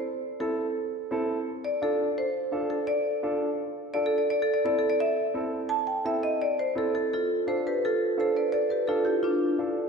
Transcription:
<<
  \new Staff \with { instrumentName = "Marimba" } { \time 4/4 \key d \dorian \tempo 4 = 170 c''4 a'2. | r8 d''8 a'4 c''4. a'8 | d''2 r4 \tuplet 3/2 { d''8 a'8 d''8 } | \tuplet 3/2 { d''8 a'8 d''8 d''8 a'8 d''8 } e''4 r4 |
a''8 g''8 e''8 dis''8 d''8 c''8 a'8 a'8 | <f' a'>4 <a' c''>8 <g' b'>8 <f' a'>4 <a' c''>8 <b' d''>8 | <a' d''>8 <g' b'>8 <f' a'>8 <e' g'>8 <d' f'>4. r8 | }
  \new Staff \with { instrumentName = "Upright piano" } { \time 4/4 \key d \dorian r4 <c' e' a'>8 r4. <c' e' a'>8 r8 | r4 <d' f' a'>8 r4. <d' f' a'>8 r8 | r4 <d' f' a'>8 r4. <d' f' a'>8 r8 | r4 <c' e' a'>8 r4. <c' e' a'>8 r8 |
r4 <c' e' a'>8 r4. <c' e' a'>8 r8 | r4 <d' f' a'>8 r4. <d' f' a'>8 r8 | r4 <d' f' a'>8 r4. <d' f' a'>8 r8 | }
>>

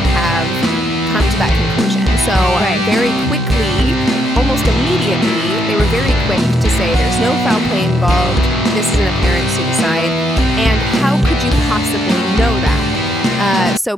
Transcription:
<<
  \new Staff \with { instrumentName = "Transistor combo organ" } { \time 4/4 \key c \lydian \tempo 4 = 105 <g' c'' g''>4 <e' b' e''>4 <g' c'' g''>2 | <g' d'' g''>4 <g' c'' g''>2. | <g' b' e''>4 <e' a' e''>4 <g' b' e''>2 | <fis' b' fis''>4 <g' b' e''>2. |
<g' c'' g''>4 <e' b' e''>4 <g' c'' g''>2 | <a' d'' a''>4 <g' c'' g''>2. | }
  \new Staff \with { instrumentName = "Distorted electric guitar" } { \clef bass \time 4/4 \key c \lydian <c g c'>4 <e b e'>4 <c g c'>8 <a, e a>8 <c g>8 <e b e'>8 | <g d' g'>4 <c g c'>8 <c g>8 <d a d'>8 <c g c'>4 <d a d'>8 | <e, b, e>4 <a, e a>4 <e, b, e>8 <d a d'>8 <e, b,>8 <a, e a>8 | <b, fis b>4 <e, b, e>8 <e, b,>8 <g, d g>8 <e, b, e>4 <g, d g>8 |
<c g c'>4 <e b e'>4 <c g c'>8 <a, e a>8 <c g>8 <e b e'>8 | <d a d'>4 <fis cis' fis'>8 <c g c'>8 <d a d'>8 <e b e'>8 <c g c'>4 | }
  \new DrumStaff \with { instrumentName = "Drums" } \drummode { \time 4/4 <hho bd>4 <hho sn>4 <hho bd>8 bd8 <hho sn>8 bd8 | <hho bd>4 <hho sn>4 <hho bd>8 bd8 <hho sn>8 bd8 | <cymc bd>4 <hho sn>4 <hho bd>8 bd8 <hho sn>8 bd8 | <hho bd>4 <hho sn>4 <hho bd>8 bd8 <hho sn>8 bd8 |
<hho bd>4 <hho sn>4 <hho bd>8 bd8 <hho sn>8 bd8 | <hho bd>4 <hho sn>8 bd8 <hho bd>4 <hho sn>8 sn16 sn16 | }
>>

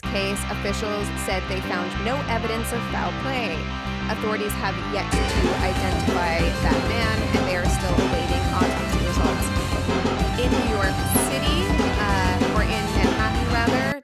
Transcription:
<<
  \new Staff \with { instrumentName = "Lead electric guitar" } { \time 4/4 \key c \major \tempo 4 = 190 r1 | r1 | r1 | r1 |
g''8 a''4 g''8 g''8 g''8 e''4 | d''8 c''2. r8 | g''8 a''4 g''8 g''8 g''8 e''4 | d''8 c''2. r8 |
g''8 a''4 g''8 g''8 g''8 e''4 | d''8 b'2. r8 | g''8 a''4 g''8 g''8 f''8 e''4 | }
  \new Staff \with { instrumentName = "Overdriven electric guitar" } { \clef bass \time 4/4 \key c \major <c g c'>8 <c g c'>8 <c g c'>8 <c g c'>8 <c g c'>8 <c g c'>8 <c g c'>8 <c g c'>8 | <c g c'>8 <c g c'>8 <c g c'>8 <c g c'>8 <c g c'>8 <c g c'>8 <f, c f>8 <d a d'>8 | <c g c'>8 <c g c'>8 <c g c'>8 <c g c'>8 <c g c'>8 <c g c'>8 <c g c'>8 <c g c'>8 | <c g c'>8 <c g c'>8 <c g c'>8 <c g c'>8 <c g c'>8 <c g c'>8 <g, d g>8 <a, e a>8 |
<c g c'>4 <c g c'>8 <c g c'>8 <c g c'>4 <c g c'>8 <c g c'>8 | <c g c'>4 <c g c'>8 <c g c'>8 <c g c'>4 <f, c f>8 <f, c f>8 | <c g c'>4 <c g c'>8 <c g c'>8 <c g c'>4 <c g c'>8 <c g c'>8 | <c g c'>4 <c g c'>8 <c g c'>8 <f, c f>4 <f, c f>8 <f, c f>8 |
<g, d g>4 <g, d g>8 <g, d g>8 <g, d g>4 <g, d g>8 <g, d g>8 | <g, d g>4 <g, d g>8 <g, d g>8 <g, d g>4 <g, d g>8 <a, e a>8 | <a, e a>4 <a, e a>8 <a, e a>8 <a, e a>4 <a, e a>8 <a, e a>8 | }
  \new Staff \with { instrumentName = "Overdriven electric guitar" } { \clef bass \time 4/4 \key c \major <c g c'>8 <c g c'>8 <c g c'>8 <c g c'>8 <c g c'>8 <c g c'>8 <c g c'>8 <c g c'>8 | <c g c'>8 <c g c'>8 <c g c'>8 <c g c'>8 <c g c'>8 <c g c'>8 <f, c f>8 <d a d'>8 | <c g c'>8 <c g c'>8 <c g c'>8 <c g c'>8 <c g c'>8 <c g c'>8 <c g c'>8 <c g c'>8 | <c g c'>8 <c g c'>8 <c g c'>8 <c g c'>8 <c g c'>8 <c g c'>8 <g, d g>8 <a, e a>8 |
<c g c'>4 <c g c'>8 <c g c'>8 <c g c'>4 <c g c'>8 <c g c'>8 | <c g c'>4 <c g c'>8 <c g c'>8 <c g c'>4 <f, c f>8 <f, c f>8 | <c g c'>4 <c g c'>8 <c g c'>8 <c g c'>4 <c g c'>8 <c g c'>8 | <c g c'>4 <c g c'>8 <c g c'>8 <f, c f>4 <f, c f>8 <f, c f>8 |
<g, d g>4 <g, d g>8 <g, d g>8 <g, d g>4 <g, d g>8 <g, d g>8 | <g, d g>4 <g, d g>8 <g, d g>8 <g, d g>4 <g, d g>8 <a, e a>8 | <a, e a>4 <a, e a>8 <a, e a>8 <a, e a>4 <a, e a>8 <a, e a>8 | }
  \new Staff \with { instrumentName = "Picked electric bass" } { \clef bass \time 4/4 \key c \major c,8 c,8 c,8 c,8 c,8 g,8 c,4 | c,8 c,8 g,4 c,8 a,,8 f,,8 d,8 | c,8 c,8 c,8 c,8 c,8 g,8 c,4 | c,8 c,8 g,4 c,8 a,,8 g,,8 a,,8 |
c,4 c8 c,8 c,8 e,8 c,8 c,8 | c,8 c,8 a,,8 c,8 c,8 c,8 f,,8 f,,8 | c,4 c8 c,8 c,8 e,8 c,8 c,8 | c,8 c,8 a,,8 g,8 f,,8 f,,8 f,,8 f,,8 |
g,,4 g,8 g,,8 g,,8 b,,8 g,,8 g,,8 | g,,8 g,,8 f,,8 g,,8 g,,8 g,,8 g,,8 a,,8 | a,,4 a,8 a,,8 a,,8 c,8 a,,8 a,,8 | }
  \new DrumStaff \with { instrumentName = "Drums" } \drummode { \time 4/4 r4 r4 r4 r4 | r4 r4 r4 r4 | r4 r4 r4 r4 | r4 r4 r4 r4 |
<cymc bd>8 hho16 bd16 <hho sn>8 <hho bd>8 <hho bd>8 <hho bd>8 <hho sn>8 hho8 | <hho bd>8 hho16 bd16 <hho sn>8 <hho bd>8 <hho bd>8 <hho bd>8 <hho sn>8 hho8 | <hho bd>8 hho16 bd16 <hho sn>8 <hho bd>8 <hho bd>8 <hho bd>8 <hho sn>8 hho8 | <hho bd>8 hho16 bd16 <hho sn>8 <hho bd>8 <hho bd>8 <hho bd>8 sn8 sn8 |
<hho bd>8 hho16 bd16 <hho sn>8 <hho bd>8 <hho bd>8 <hho bd>8 <hho sn>8 hho8 | <hho bd>8 hho16 bd16 <hho sn>8 <hho bd>8 <hho bd>8 <hho bd>8 <hho sn>8 <hho bd>8 | hho8 hho16 bd16 <hho sn>8 <hho bd>8 <hho bd>8 <hho bd>8 <hho sn>8 hho8 | }
>>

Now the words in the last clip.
case, officials said they found no evidence of foul play. Authorities have yet to identify that man, and they are still awaiting autopsy results. In New York City, uh, or in Manhattan, rather,